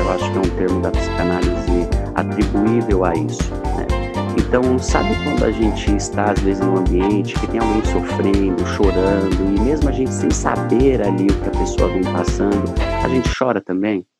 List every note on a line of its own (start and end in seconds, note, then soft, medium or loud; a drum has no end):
0.00 0.10 G1 loud
0.00 1.91 C3 medium
0.00 0.25 A#3 medium
0.00 0.69 A#3 medium
0.00 0.16 C4 medium
0.00 0.26 C4 medium
0.00 0.26 F4 medium
0.00 0.69 F4 medium
0.00 0.26 A4 medium
0.00 1.91 A4 medium
0.07 muted clean electric guitar stroke medium
0.07 closed hi-hat soft
0.19 0.36 G2 medium
0.19 0.34 C4 medium
0.19 0.31 D4 medium
0.19 0.34 F4 medium
0.19 0.33 A#4 medium
0.19 0.31 D5 medium
0.19 closed hi-hat medium
0.33 0.53 A#3 medium
0.33 0.53 C4 medium
0.33 0.44 C4 medium
0.33 0.53 F4 medium
0.33 0.45 F4 medium
0.33 0.54 A4 medium
0.33 0.46 C5 medium
0.33 closed hi-hat soft
0.44 0.60 G1 medium
0.44 kick loud
0.44 snare loud
0.44 clap loud
0.44 clap medium
0.58 0.67 A#3 loud
0.58 0.67 C4 medium
0.58 0.67 F4 medium
0.58 0.67 C5 loud
0.58 muted clean electric guitar stroke medium
0.69 0.85 F2 medium
0.69 1.91 F3 medium
0.69 1.40 A3 medium
0.69 0.83 C4 medium
0.69 1.40 C4 medium
0.69 1.40 E4 medium
0.69 0.82 E4 medium
0.69 1.92 E4 medium
0.69 1.40 G4 loud
0.69 0.82 C5 loud
0.69 clap medium
0.69 closed hi-hat medium
0.82 0.92 C4 soft
0.82 0.93 E4 medium
0.82 0.93 A4 medium
0.82 closed hi-hat medium
0.93 1.20 F1 loud
0.93 1.64 E4 loud
0.93 1.64 E5 loud
0.93 muted clean electric guitar stroke soft
0.93 kick loud
0.93 closed hi-hat medium
1.07 1.18 C4 medium
1.07 1.18 E4 medium
1.07 1.18 A4 medium
1.18 1.34 F2 medium
1.18 muted clean electric guitar stroke medium
1.18 closed hi-hat medium
1.32 muted clean electric guitar stroke soft
1.32 closed hi-hat soft
1.42 1.59 F1 loud
1.42 muted clean electric guitar stroke soft
1.42 kick loud
1.42 snare loud
1.42 clap medium
1.55 1.86 A3 loud
1.55 1.86 C4 medium
1.55 1.86 E4 medium
1.55 1.86 A4 loud
1.55 muted clean electric guitar stroke soft
1.67 1.83 F#1 medium
1.67 1.81 C4 medium
1.67 1.80 E4 loud
1.67 1.79 A4 loud
1.67 kick loud
1.67 snare soft
1.67 open hi-hat medium
1.80 1.92 C4 medium
1.80 1.93 E4 medium
1.80 1.94 A4 medium
1.80 closed hi-hat soft
1.90 2.08 G1 loud
1.90 2.66 D#3 medium
1.90 7.81 F3 medium
1.90 2.10 G3 medium
1.90 3.88 G3 medium
1.90 2.22 A#3 medium
1.90 2.22 D4 medium
1.90 2.04 D4 medium
1.90 2.66 D4 medium
1.90 2.23 F4 medium
1.90 2.03 F4 medium
1.90 2.23 G4 loud
1.90 kick loud
1.90 closed hi-hat loud
2.04 muted clean electric guitar stroke soft
2.04 closed hi-hat soft
2.15 2.33 G2 medium
2.15 2.29 G3 medium
2.15 2.29 D4 medium
2.15 2.28 F4 medium
2.15 closed hi-hat medium
2.29 2.39 G3 medium
2.29 2.50 A#3 medium
2.29 2.40 D4 medium
2.29 2.50 D4 medium
2.29 2.50 F4 medium
2.29 2.41 G4 medium
2.29 2.50 G4 medium
2.29 closed hi-hat soft
2.41 2.57 G1 loud
2.41 muted clean electric guitar stroke soft
2.41 kick loud
2.41 snare loud
2.41 clap loud
2.54 2.64 A#3 medium
2.54 2.64 D4 medium
2.54 2.64 F4 medium
2.54 2.65 G4 loud
2.54 muted clean electric guitar stroke soft
2.54 closed hi-hat soft
2.64 2.82 A#2 loud
2.64 3.89 D3 medium
2.64 4.62 A#3 medium
2.64 3.36 C4 medium
2.64 3.36 D4 medium
2.64 2.79 D4 medium
2.64 3.37 F4 medium
2.64 3.37 G4 loud
2.64 2.78 G4 medium
2.64 2.78 C5 medium
2.64 closed hi-hat medium
2.79 2.89 D4 medium
2.79 2.89 G4 medium
2.79 2.90 A#4 medium
2.79 closed hi-hat soft
2.90 3.07 A#1 medium
2.90 muted clean electric guitar stroke soft
2.90 kick loud
2.90 closed hi-hat medium
3.04 3.14 D4 medium
3.04 3.14 G4 medium
3.04 3.15 A#4 medium
3.04 closed hi-hat soft
3.15 3.31 A#2 medium
3.15 muted clean electric guitar stroke medium
3.15 closed hi-hat medium
3.29 muted clean electric guitar stroke soft
3.29 closed hi-hat medium
3.40 3.56 F1 loud
3.40 kick loud
3.40 snare loud
3.40 clap medium
3.52 3.83 C4 medium
3.52 3.83 D4 medium
3.52 3.83 F4 medium
3.52 3.83 G4 medium
3.52 muted clean electric guitar stroke soft
3.52 closed hi-hat soft
3.64 3.81 F#1 medium
3.64 3.85 D4 loud
3.64 3.77 G4 loud
3.64 3.76 A#4 medium
3.64 kick medium
3.64 snare soft
3.64 open hi-hat medium
3.77 muted clean electric guitar stroke medium
3.77 closed hi-hat soft
3.87 4.05 G1 loud
3.87 4.63 C3 medium
3.87 4.20 A#3 medium
3.87 4.07 C4 medium
3.87 4.20 C4 medium
3.87 4.01 C4 loud
3.87 4.02 F4 medium
3.87 4.20 F4 medium
3.87 5.85 A4 medium
3.87 4.20 A4 loud
3.87 4.01 A#4 medium
3.87 4.00 C5 loud
3.87 kick loud
3.87 closed hi-hat loud
4.02 muted clean electric guitar stroke soft
4.02 closed hi-hat soft
4.13 4.30 G2 loud
4.13 4.26 C4 medium
4.13 4.26 D4 medium
4.13 4.25 F4 medium
4.13 4.26 A#4 medium
4.13 4.26 D5 loud
4.13 closed hi-hat medium
4.26 4.47 A#3 medium
4.26 4.36 C4 medium
4.26 4.48 C4 medium
4.26 4.36 F4 medium
4.26 4.48 F4 medium
4.26 4.48 A4 medium
4.26 4.37 C5 medium
4.26 closed hi-hat soft
4.37 4.55 G1 loud
4.37 muted clean electric guitar stroke soft
4.37 kick loud
4.37 snare loud
4.37 clap loud
4.51 4.61 A#3 medium
4.51 4.61 C4 medium
4.51 4.62 F4 medium
4.51 4.62 A4 loud
4.51 muted clean electric guitar stroke soft
4.51 closed hi-hat soft
4.62 4.80 F2 medium
4.62 5.86 C3 medium
4.62 5.34 A3 medium
4.62 4.77 C4 medium
4.62 5.34 C4 medium
4.62 5.86 C4 medium
4.62 4.76 E4 medium
4.62 5.35 F4 medium
4.62 5.35 G4 loud
4.62 4.77 C5 medium
4.62 clap medium
4.62 closed hi-hat medium
4.77 4.87 C4 medium
4.77 4.87 E4 medium
4.77 4.87 A4 medium
4.77 closed hi-hat medium
4.88 5.16 F1 loud
4.88 5.59 F4 loud
4.88 5.59 F5 loud
4.88 muted clean electric guitar stroke soft
4.88 kick loud
4.88 closed hi-hat medium
5.02 5.11 C4 medium
5.02 5.11 E4 medium
5.02 5.11 A4 medium
5.12 5.30 F2 medium
5.12 closed hi-hat medium
5.26 muted clean electric guitar stroke soft
5.26 closed hi-hat medium
5.38 5.54 F1 medium
5.38 kick loud
5.38 snare loud
5.38 clap medium
5.51 5.81 A3 loud
5.51 5.81 C4 medium
5.51 5.81 E4 medium
5.51 5.81 G4 loud
5.51 muted clean electric guitar stroke soft
5.51 closed hi-hat soft
5.62 5.78 F#1 loud
5.62 5.83 C4 loud
5.62 5.75 E4 medium
5.62 5.75 A4 loud
5.62 kick medium
5.62 snare soft
5.62 open hi-hat medium
5.76 muted clean electric guitar stroke soft
5.76 closed hi-hat soft
5.86 6.03 G1 loud
5.86 6.61 D#3 medium
5.86 6.06 G3 medium
5.86 7.83 G3 medium
5.86 6.18 A#3 medium
5.86 6.18 D4 medium
5.86 6.02 D4 medium
5.86 6.61 D4 medium
5.86 6.18 F4 medium
5.86 6.01 F4 medium
5.86 6.18 G4 loud
5.86 kick loud
5.86 closed hi-hat loud
6.01 muted clean electric guitar stroke soft
6.01 closed hi-hat soft
6.12 6.28 G2 medium
6.12 6.26 G3 medium
6.12 6.26 D4 medium
6.12 6.26 F4 medium
6.12 closed hi-hat medium
6.24 6.36 G3 medium
6.24 6.44 A#3 medium
6.24 6.45 D4 medium
6.24 6.37 D4 medium
6.24 6.45 F4 medium
6.24 6.45 G4 medium
6.24 6.38 G4 medium
6.24 closed hi-hat soft
6.37 6.52 G1 loud
6.37 kick loud
6.37 snare loud
6.37 clap loud
6.37 clap medium
6.49 6.58 A#3 medium
6.49 6.59 D4 medium
6.49 6.59 F4 medium
6.49 6.59 G4 loud
6.49 muted clean electric guitar stroke soft
6.49 closed hi-hat soft
6.60 6.77 A#2 loud
6.60 7.83 D3 medium
6.60 8.56 A#3 medium
6.60 7.31 C4 medium
6.60 7.31 D4 medium
6.60 6.74 D4 medium
6.60 7.32 F4 medium
6.60 7.32 G4 loud
6.60 6.74 G4 medium
6.60 6.74 C5 medium
6.60 closed hi-hat medium
6.75 6.85 D4 medium
6.75 6.85 G4 medium
6.75 6.86 A#4 medium
6.75 closed hi-hat medium
6.86 7.01 A#1 loud
6.86 muted clean electric guitar stroke soft
6.86 kick loud
6.86 closed hi-hat medium
7.00 7.07 D3 medium
7.00 7.07 A#3 medium
7.00 7.09 D4 medium
7.00 7.07 G4 medium
7.00 7.10 G4 medium
7.00 7.10 A#4 medium
7.10 7.26 A#2 medium
7.10 muted clean electric guitar stroke soft
7.10 closed hi-hat medium
7.24 muted clean electric guitar stroke soft
7.24 closed hi-hat medium
7.35 7.51 F1 loud
7.35 7.44 D3 medium
7.35 7.44 A#3 medium
7.35 7.44 G4 medium
7.35 kick loud
7.35 snare loud
7.35 clap medium
7.48 7.78 C4 loud
7.48 7.78 D4 medium
7.48 7.78 F4 medium
7.48 7.79 G4 loud
7.48 muted clean electric guitar stroke soft
7.48 closed hi-hat soft
7.60 7.76 F#1 medium
7.60 7.93 D3 medium
7.60 7.93 C4 medium
7.60 7.78 D4 medium
7.60 7.93 G4 loud
7.60 7.75 G4 medium
7.60 7.74 A#4 loud
7.60 snare soft
7.60 open hi-hat medium
7.73 muted clean electric guitar stroke medium
7.73 closed hi-hat soft
7.84 8.00 G1 loud
7.84 9.80 C3 medium
7.84 8.15 A#3 medium
7.84 8.15 C4 medium
7.84 8.04 C4 medium
7.84 7.96 C4 loud
7.84 8.15 F4 medium
7.84 8.00 F4 loud
7.84 8.59 F4 medium
7.84 8.16 A4 loud
7.84 9.81 A4 medium
7.84 7.98 A#4 medium
7.84 7.96 C5 loud
7.84 kick loud
7.84 closed hi-hat loud
7.98 muted clean electric guitar stroke soft
7.98 closed hi-hat soft
8.08 8.25 G2 medium
8.08 8.25 C4 medium
8.08 8.20 D4 medium
8.08 8.24 F4 medium
8.08 8.24 A#4 medium
8.08 8.19 D5 medium
8.08 closed hi-hat medium
8.22 8.42 A#3 medium
8.22 8.42 C4 medium
8.22 8.33 C4 medium
8.22 8.42 F4 medium
8.22 8.34 F4 medium
8.22 8.43 A4 medium
8.22 8.35 C5 medium
8.22 closed hi-hat soft
8.34 8.49 G1 loud
8.34 kick loud
8.34 snare loud
8.34 clap loud
8.34 clap medium
8.47 8.56 A#3 medium
8.47 8.57 C4 medium
8.47 8.57 F4 medium
8.47 8.57 A4 medium
8.47 muted clean electric guitar stroke medium
8.58 8.75 F2 medium
8.58 9.81 F3 medium
8.58 9.29 A3 medium
8.58 9.29 C4 medium
8.58 8.73 C4 medium
8.58 9.81 E4 medium
8.58 9.29 E4 medium
8.58 8.72 E4 loud
8.58 9.29 G4 loud
8.58 8.72 C5 medium
8.58 clap medium
8.58 closed hi-hat medium
8.72 8.83 C4 medium
8.72 8.83 E4 medium
8.72 8.84 A4 medium
8.72 closed hi-hat medium
8.82 9.09 F1 loud
8.82 9.52 E4 loud
8.82 9.53 E5 loud
8.82 muted clean electric guitar stroke soft
8.82 kick loud
8.82 closed hi-hat medium
8.96 9.08 C4 medium
8.96 9.08 E4 medium
8.96 9.09 A4 loud
8.96 closed hi-hat soft
9.06 9.23 F2 loud
9.06 muted clean electric guitar stroke soft
9.06 closed hi-hat medium
9.21 muted clean electric guitar stroke soft
9.21 closed hi-hat medium
9.32 9.48 F1 loud
9.32 kick loud
9.32 snare loud
9.32 clap medium
9.45 9.75 A3 medium
9.45 9.75 C4 medium
9.45 9.76 E4 medium
9.45 9.76 G4 loud
9.45 muted clean electric guitar stroke medium
9.45 closed hi-hat soft
9.56 9.73 F#1 medium
9.56 9.75 C4 medium
9.56 9.71 E4 medium
9.56 9.70 A4 medium
9.56 kick loud
9.56 open hi-hat medium
9.70 muted clean electric guitar stroke soft
9.70 closed hi-hat soft
9.81 9.97 G1 loud
9.81 10.55 D#3 medium
9.81 10.00 G3 medium
9.81 11.77 G3 medium
9.81 10.12 A#3 medium
9.81 10.12 D4 medium
9.81 10.55 D4 medium
9.81 9.94 D4 medium
9.81 12.50 F4 medium
9.81 10.13 F4 medium
9.81 9.93 F4 medium
9.81 10.13 G4 medium
9.81 kick loud
9.81 closed hi-hat loud
9.94 muted clean electric guitar stroke soft
10.05 10.21 G2 medium
10.05 10.19 G3 medium
10.05 10.19 D4 medium
10.05 10.19 F4 medium
10.05 closed hi-hat medium
10.18 10.29 G3 medium
10.18 10.39 A#3 medium
10.18 10.39 D4 medium
10.18 10.30 D4 medium
10.18 10.39 F4 medium
10.18 10.31 G4 medium
10.18 10.40 G4 loud
10.18 closed hi-hat soft
10.30 10.46 G1 loud
10.30 muted clean electric guitar stroke soft
10.30 kick loud
10.30 snare loud
10.30 clap loud
10.44 10.53 A#3 medium
10.44 10.54 D4 medium
10.44 10.54 F4 medium
10.44 10.54 G4 medium
10.44 muted clean electric guitar stroke soft
10.44 closed hi-hat soft
10.54 10.71 A#2 loud
10.54 11.77 D3 medium
10.54 12.50 A#3 medium
10.54 11.27 C4 medium
10.54 10.69 D4 medium
10.54 11.26 D4 medium
10.54 11.27 F4 medium
10.54 10.68 G4 medium
10.54 11.27 G4 loud
10.54 10.69 C5 medium
10.54 closed hi-hat medium
10.69 10.83 D4 medium
10.69 10.82 G4 medium
10.69 10.82 A#4 medium
10.69 closed hi-hat medium
10.80 10.96 A#1 loud
10.80 kick loud
10.80 closed hi-hat medium
10.94 muted clean electric guitar stroke medium
10.94 closed hi-hat soft
11.04 11.21 A#2 medium
11.04 11.24 D4 medium
11.04 11.18 G4 loud
11.04 11.18 A#4 medium
11.04 closed hi-hat medium
11.18 muted clean electric guitar stroke medium
11.18 closed hi-hat soft
11.29 11.45 F1 medium
11.29 kick loud
11.29 snare loud
11.29 clap medium
11.29 clap loud
11.41 11.72 C4 loud
11.41 11.72 D4 medium
11.41 11.72 F4 medium
11.41 11.72 G4 loud
11.41 muted clean electric guitar stroke soft
11.41 closed hi-hat soft
11.53 11.69 F#1 medium
11.53 11.72 D4 medium
11.53 11.69 G4 medium
11.53 11.68 A#4 medium
11.53 kick medium
11.53 snare soft
11.53 open hi-hat medium
11.66 muted clean electric guitar stroke soft
11.66 closed hi-hat soft
11.77 11.94 G1 loud
11.77 13.33 C3 medium
11.77 12.08 A#3 medium
11.77 12.09 C4 medium
11.77 11.89 C4 loud
11.77 11.97 C4 medium
11.77 12.09 F4 medium
11.77 11.93 F4 medium
11.77 13.33 A4 medium
11.77 12.09 A4 loud
11.77 11.92 A#4 loud
11.77 11.89 C5 loud
11.77 kick loud
11.77 closed hi-hat loud
11.93 muted clean electric guitar stroke soft
12.03 12.19 G2 loud
12.03 12.19 C4 medium
12.03 12.15 D4 medium
12.03 12.17 F4 medium
12.03 12.18 A#4 medium
12.03 12.14 D5 loud
12.03 closed hi-hat medium
12.16 12.36 A#3 medium
12.16 12.36 C4 medium
12.16 12.28 C4 medium
12.16 12.37 F4 medium
12.16 12.29 F4 medium
12.16 12.37 G4 medium
12.16 12.30 C5 medium
12.16 closed hi-hat soft
12.28 12.44 G1 loud
12.28 muted clean electric guitar stroke soft
12.28 kick loud
12.28 snare loud
12.28 clap loud
12.40 12.50 A#3 medium
12.40 12.50 C4 medium
12.40 12.50 F4 medium
12.40 12.50 A4 loud
12.40 muted clean electric guitar stroke soft
12.51 12.68 F2 loud
12.51 13.33 F3 medium
12.51 13.22 A3 medium
12.51 13.22 C4 medium
12.51 12.68 C4 medium
12.51 13.23 E4 medium
12.51 13.33 E4 medium
12.51 12.67 E4 medium
12.51 13.23 G4 loud
12.51 clap medium
12.51 closed hi-hat medium
12.56 12.67 C5 loud
12.66 12.78 C4 medium
12.66 12.78 E4 medium
12.66 12.78 A4 medium
12.66 closed hi-hat medium
12.76 13.03 F1 medium
12.76 13.33 E4 loud
12.76 13.33 E5 loud
12.76 muted clean electric guitar stroke soft
12.76 kick loud
12.76 closed hi-hat medium
12.90 13.03 E4 medium
12.90 13.03 A4 medium
12.90 closed hi-hat soft
12.94 13.02 C4 medium
13.00 13.17 F2 loud
13.00 muted clean electric guitar stroke soft
13.00 closed hi-hat medium
13.15 muted clean electric guitar stroke medium
13.15 closed hi-hat medium
13.26 13.33 F1 loud
13.26 muted clean electric guitar stroke soft
13.26 kick loud
13.26 snare loud
13.26 clap medium